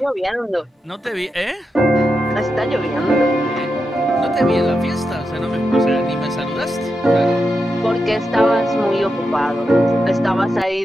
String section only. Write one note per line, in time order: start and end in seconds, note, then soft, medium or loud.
4.41 7.02 C3 medium
4.41 7.02 A3 soft
4.41 10.62 F4 medium
7.03 10.62 C#3 medium
7.03 10.62 A#3 medium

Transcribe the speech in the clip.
lloviendo. no te vi, ¿eh? Está lloviendo. Sí. No te vi en la fiesta, o sea, no me- o sea, ni me saludaste, claro. Porque estabas muy ocupado. Estabas ahí